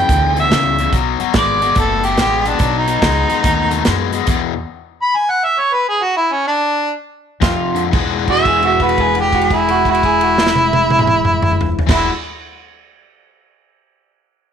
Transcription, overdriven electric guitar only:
0.08 E2 D3
0.35 E2 D3
0.51 E2 C#3
0.79 E2 C#3
0.93 B2 F#3
1.20 B2 F#3
1.34 B2 G#3
1.62 B2 G#3
1.76 B2 A3
2.04 B2 A3
2.18 B2 G#3
2.45 B2 G#3
2.60 B2 F#3
2.87 B2 F#3
3.01 B2 G#3
3.28 B2 G#3
3.42 B2 A3
3.70 B2 A3
3.85 B2 G#3
4.13 B2 G#3
4.27 E2 B2
7.41 F2 C3
7.74 F2 D3
7.91 E3 G#3 D4
7.96 F#4
11.87 E3 G#3 D4 F#4

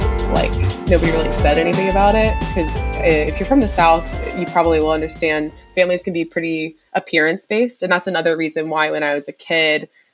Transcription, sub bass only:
Already playing: G1
0.53 G2
0.87 D1
1.39 B1
1.90 F#1
2.07 F#1
2.59 A1
3.27 E1
3.44 E1
4.13 D1
4.64 D2
4.81 A1
5.33 G1
6.01 G2
6.19 D1
6.53 G1
6.70 D1
6.79 A#1

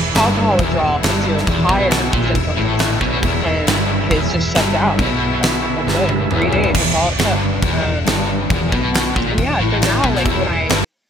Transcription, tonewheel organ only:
Already playing: B3 E4 G#4 E5
3.22 E4 G#4 B4 E5
10.25 B3 E4 G#4 E5

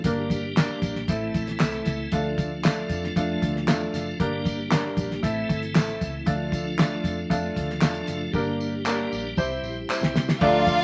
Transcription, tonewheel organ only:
0.04 G3 A#3 D4 G4
1.08 E3 A3 C4 E4
2.13 F3 A3 D4 F4
4.21 G3 A#3 G4
5.23 E3 A3 C4 E4
6.25 F3 D4 F4
8.32 G3 A#3 D4 G4
9.36 C4 E4
10.40 F3 A3 D4 F4

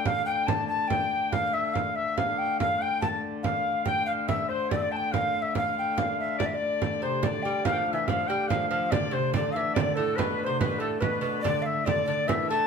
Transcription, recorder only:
0.06 F5
0.26 G5
0.47 A5
0.68 A5
0.88 G5
1.32 F5
1.53 E5
1.74 F5
1.95 E5
2.17 F5
2.38 G5
2.61 F5
2.82 G5
3.01 A5
3.43 F5
3.85 G5
4.06 F5
4.28 E5
4.49 C5
4.71 D5
4.92 A5
4.97 G5
5.13 F5
5.42 E5
5.57 F5
5.78 G5
5.98 F5
6.19 E5
6.41 D5
6.46 E5
6.54 D5
7.02 C5
7.24 D5
7.42 G5
7.64 F5
7.94 E5
8.09 F5
8.28 G5
8.49 F5
8.70 F5
8.91 D5
9.13 C5
9.35 D5
9.52 F5
9.56 E5
9.76 D5
9.96 A4
10.16 B4 C5
10.43 C5
10.60 B4
10.79 A4
11.01 B4
11.21 B4
11.41 D5
11.62 E5 F5
11.86 D5
12.05 D5
12.28 E5
12.49 A5

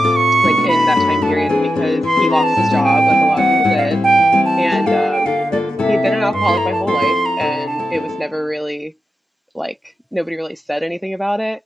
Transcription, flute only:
Already playing: D6
0.16 C#6
0.69 B5
1.23 A5
1.36 G#5
2.06 C6
2.31 A#5
2.43 A5
2.84 G5
3.37 F#5
3.78 F5
4.04 G5
4.45 A5
4.86 F5
5.11 G5
5.26 F5
5.52 D5
5.79 E5
6.33 C6
6.58 A#5
6.72 A5
6.86 C6
7.26 A#5
7.67 A5

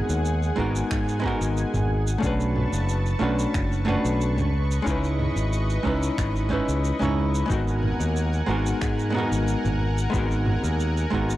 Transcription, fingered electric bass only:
0.09 D#2
0.58 G#1
0.91 G#2
1.41 G#1
1.74 G#1
2.23 B1
2.73 F#1
3.21 B1
3.55 F#1
4.05 B1
4.37 C#2
4.86 C#2
5.36 G#1
5.85 C#2
6.18 G#1
6.68 C#2
7.01 C#2
7.50 G#1
8.00 D#2
8.48 G#1
8.82 G#2
9.32 G#1
9.65 G#1
10.14 G#1
10.63 D#2
11.13 G#1

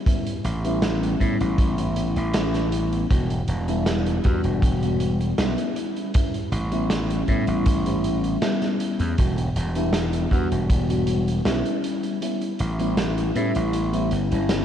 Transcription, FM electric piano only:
0.06 G3 B3 C#4 E4
0.64 G3 B3 C#4 E4
1.20 G3 B3 C#4 E4
1.78 G3 B3 C#4 E4
2.34 G3 B3 C#4 E4
3.09 G3 B3 D4 F#4
3.68 G3 B3 D4 E4
4.24 G3 B3 D4 F#4
4.82 G3 B3 D4 F#4
5.38 G3 B3 C#4 E4
6.14 G3 B3 C#4 E4
6.71 G3 B3 C#4 E4
7.28 G3 B3 C#4 E4
7.85 G3 B3 C#4 E4
8.41 G3 B3 C#4 E4
9.18 G3 B3 D4 F#4
9.75 G3 B3 D4 E4
10.31 G3 B3 D4 F#4
10.89 G3 B3 D4 F#4
11.45 G3 B3 C#4 E4
12.21 G3 B3 C#4 E4
12.79 G3 B3 C#4 E4
13.35 G3 B3 C#4 E4
13.93 G3 B3 C#4 E4
14.31 G3 B3 C#4 E4
14.49 G3 B3 C#4 E4

